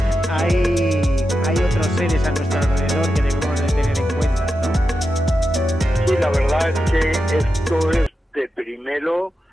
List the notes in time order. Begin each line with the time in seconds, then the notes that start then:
Already playing: F#2 F#3 A3 C#4 E4 F#4 G#4 B4 C#5
0.00 E5
0.12 shaker
0.24 cross-stick, shaker
0.38 A3 E4 F#4 G#4 C#5, shaker
0.50 C#5, kick, shaker
0.65 cross-stick, shaker
0.77 shaker
0.91 shaker
1.03 kick, shaker
1.18 shaker
1.29 A3 E4 F#4 G#4 B4, shaker
1.44 shaker
1.56 A3 E4 F#4 G#4 A4 C#5, kick, shaker
1.71 mid tom, shaker
1.83 F#4, shaker
1.97 A3 E4 F#4 G#4 B4, cross-stick, shaker
2.09 kick, shaker
2.24 shaker
2.36 cross-stick, shaker
2.50 A3 E4 F#4 G#4 E5, shaker
2.62 kick, shaker
2.77 shaker
2.88 A3 E4 F#4 G#4 C#5, shaker
3.03 shaker
3.16 kick, shaker
3.30 shaker
3.41 E2 E3 G3 B3 D4 E4 F#4 G4 D5 F#5, cross-stick, shaker
3.56 shaker
3.69 A4, kick, shaker
3.83 mid tom, shaker
3.95 B4, shaker
4.09 B3 E4 F#4 G4 B4, cross-stick, shaker
4.22 E5, kick, shaker
4.36 shaker
4.48 cross-stick, shaker
4.62 B3 E4 F#4 G4 A4, shaker
4.74 F#5, kick, shaker
4.89 cross-stick, shaker
5.01 E5, shaker
5.16 shaker
5.28 E5, kick, shaker
5.42 shaker
5.54 B3 E4 F#4 G4 C#5 D5, shaker
5.69 shaker
5.80 F2 F3 G#3 C4 D#4 F4 G4 C5, kick, shaker
5.95 mid tom, shaker
6.07 shaker
6.22 G#3 D#4 F4 G4 D#5, cross-stick, shaker
6.34 kick, shaker
6.49 shaker
6.61 cross-stick, shaker
6.75 G#3 D#4 F4 G4 A#4, shaker
6.87 kick, shaker
7.02 cross-stick, shaker
7.13 G#3 D#4 F4 G4 D5, shaker
7.28 shaker
7.40 kick, mid tom, shaker
7.55 shaker
7.67 cross-stick, shaker
7.81 shaker
7.93 F#1 F#3 A3 C#4 E4 F#4 G#4 C#5, kick, shaker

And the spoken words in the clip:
hay, hay otros seres a nuestro alrededor que debemos de tener en cuenta, ¿no? Sí, la verdad es que esto es de primero